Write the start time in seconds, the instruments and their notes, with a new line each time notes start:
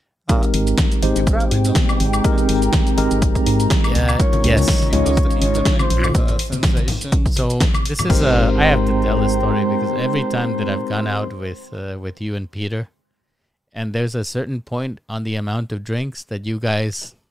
0.29 tine electric piano G#3 C4 D#4 G4 A#4, ambient pad C4, kick, closed hi-hat, shaker
0.43 closed hi-hat, shaker
0.54 fm bass G#1, open hi-hat
0.64 ambient pad G5, closed hi-hat, shaker
0.70 ambient pad G#3
0.78 kick, snare, closed hi-hat, shaker
0.92 closed hi-hat, shaker
1.02 fm bass G#1, tine electric piano G#3 C4 D#4 G4 C5, open hi-hat
1.16 fm bass G#1, closed hi-hat, shaker
1.27 kick, closed hi-hat, shaker
1.40 closed hi-hat, shaker
1.51 fm bass G#2, open hi-hat
1.65 closed hi-hat, shaker
1.70 ambient pad A#5
1.75 kick, snare, closed hi-hat, shaker
1.89 high woodblock, shaker
2.00 fm bass G#1, open hi-hat
2.13 high woodblock, shaker
2.24 tine electric piano G#3 C4 D#4 G4 A#4, kick, closed hi-hat, shaker
2.38 closed hi-hat, shaker
2.49 fm bass G#1, open hi-hat
2.62 closed hi-hat, shaker
2.73 kick, snare, closed hi-hat, shaker
2.87 closed hi-hat, shaker
2.97 fm bass G#1, tine electric piano G#3 C4 D#4 G4 A#4, open hi-hat
3.11 fm bass G#1, closed hi-hat, shaker
3.22 kick, closed hi-hat, shaker
3.35 kick, closed hi-hat, shaker
3.46 fm bass G#2, open hi-hat
3.60 closed hi-hat, shaker
3.70 kick, snare, closed hi-hat, shaker
3.84 closed hi-hat, high woodblock, shaker
3.95 fm bass C#2, ambient pad C#4, open hi-hat
4.09 high woodblock, shaker
4.19 tine electric piano G#3 C#4 D#4 F4 A#4, soft synth lead C#5, kick, closed hi-hat, shaker
4.33 ambient pad D#5, closed hi-hat, muted conga, low conga, shaker
4.44 fm bass C#2, open hi-hat
4.57 soft synth lead C#5, closed hi-hat, high conga, shaker
4.63 ambient pad F4
4.68 kick, snare, closed hi-hat, shaker
4.82 closed hi-hat, high conga, shaker
4.92 fm bass C#2, tine electric piano G#3 C#4 D#4 F4 C#5, soft synth lead C#5, open hi-hat, muted conga, low conga
5.06 fm bass C#2, closed hi-hat, shaker
5.17 kick, closed hi-hat, shaker
5.30 closed hi-hat, muted conga, shaker
5.42 fm bass G#1, soft synth lead C#5, open hi-hat
5.55 closed hi-hat, muted conga, shaker
5.65 kick, snare, closed hi-hat, shaker
5.79 soft synth lead C5, high conga, high woodblock, shaker
5.90 fm bass A#1, open hi-hat, muted conga
6.04 low conga, high woodblock, shaker
6.14 kick, closed hi-hat, muted conga, shaker
6.28 closed hi-hat, low conga, shaker
6.39 open hi-hat
6.52 closed hi-hat, muted conga, high conga, shaker
6.63 kick, snare, closed hi-hat, shaker
6.77 closed hi-hat, muted conga, high conga, shaker
6.88 open hi-hat, low conga
7.01 closed hi-hat, shaker
7.12 kick, closed hi-hat, muted conga, shaker
7.26 kick, closed hi-hat, shaker
7.36 open hi-hat, muted conga
7.50 closed hi-hat, shaker
7.60 kick, snare, closed hi-hat, shaker
7.74 closed hi-hat, muted conga, high conga, high woodblock, shaker
7.85 open hi-hat
7.99 muted conga, low conga, high woodblock, shaker
8.09 fm bass G#1, tine electric piano G#3 C4 D#4 G4 A#4, ambient pad C4, soft synth lead C5, kick, crash
8.18 ambient pad G#3
8.25 ambient pad G5
8.32 ambient pad A#5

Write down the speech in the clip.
Uh, you probably don't know Meliško. Do you know him? Yeah, yes. It was the internet uh, sensation. So this is uh I have to tell this story because every time that I've gone out with uh, with you and Peter, and there's a certain point on the amount of drinks that you guys